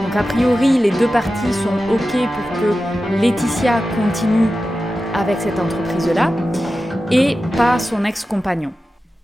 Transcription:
Already playing: fingered electric bass G2, overdriven electric guitar G3
0.19 fingered electric bass D2, overdriven electric guitar D3, kick, crash
0.39 fingered electric bass F2, overdriven electric guitar F3, kick, crash
0.72 muted overdriven electric guitar stroke, muted fingered electric bass stroke, crash
0.91 fingered electric bass D2, overdriven electric guitar D3, snare, crash
1.25 fingered electric bass G#2, overdriven electric guitar G#3, kick, crash
1.45 fingered electric bass G2, overdriven electric guitar G3, kick, crash
1.78 crash
1.98 fingered electric bass D2, overdriven electric guitar D3, snare, crash
2.32 crash
2.51 fingered electric bass F2, overdriven electric guitar F3, snare
2.70 snare
2.94 kick
3.03 fingered electric bass G2, overdriven electric guitar G3, mid tom
3.37 fingered electric bass D2, overdriven electric guitar D3, floor tom
3.47 floor tom
3.55 fingered electric bass A1, overdriven electric guitar A2 E3, kick, crash
3.60 overdriven electric guitar A3
3.90 kick, crash
4.00 crash
4.10 kick, crash
4.27 crash
4.43 kick, crash
4.53 crash
4.63 kick, crash
4.79 crash
4.96 kick, crash
5.06 crash
5.15 kick, crash
5.32 crash
5.49 kick, crash
5.58 crash
5.68 kick, crash
5.85 crash
6.03 snare
6.13 snare
6.21 high tom
6.37 high tom
6.54 high tom
6.64 mid tom
6.74 mid tom
6.90 mid tom
7.07 mid tom
7.17 mid tom
7.26 floor tom
7.43 floor tom
7.52 fingered electric bass A1, overdriven electric guitar A2 E3, kick, snare, crash
7.56 overdriven electric guitar A3

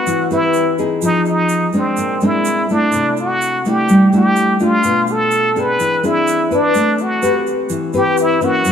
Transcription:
Already playing: nylon-string guitar C4 B4, muted trumpet F#4
0.07 nylon-string guitar E3, shaker
0.31 nylon-string guitar C4 G4 B4, muted trumpet E4, shaker
0.54 shaker
0.78 nylon-string guitar C4 D#4 G#4, shaker
1.02 nylon-string guitar F3, muted trumpet D#4, shaker
1.25 shaker
1.29 muted trumpet D#4
1.49 shaker
1.73 nylon-string guitar G#3 C4 D4, shaker
1.78 muted trumpet C4
1.97 nylon-string guitar A#2, shaker
2.21 nylon-string guitar G#3 C4 D4, shaker
2.25 muted trumpet E4
2.45 shaker
2.69 nylon-string guitar A3 D4 E4, muted trumpet D4, shaker
2.92 nylon-string guitar C3, shaker
3.17 muted trumpet F#4, shaker
3.41 shaker
3.65 nylon-string guitar A3 D4 E4, muted trumpet G4, shaker
3.89 nylon-string guitar G3, shaker
4.13 nylon-string guitar A3 D4 E4, shaker
4.17 muted trumpet G4
4.36 shaker
4.60 nylon-string guitar A3 D4 F4, muted trumpet F4, shaker
4.83 nylon-string guitar B2, shaker
5.07 shaker
5.11 muted trumpet A4
5.31 shaker
5.56 nylon-string guitar C4 D4 G#4, shaker
5.60 muted trumpet B4
5.80 nylon-string guitar E3, shaker
6.03 nylon-string guitar C4 D4 G#4, muted trumpet E4, shaker
6.27 shaker
6.51 nylon-string guitar C4 B4, muted trumpet D4, shaker
6.74 nylon-string guitar A3, shaker
6.98 muted trumpet F#4, shaker
7.22 nylon-string guitar C4 G4 B4, shaker
7.47 shaker
7.69 nylon-string guitar E3, shaker
7.93 nylon-string guitar C4 G4 B4, shaker
7.98 muted trumpet G4
8.17 muted trumpet E4, shaker
8.41 nylon-string guitar E3 A#3 C#4, muted trumpet F#4, shaker
8.65 nylon-string guitar F#2, shaker

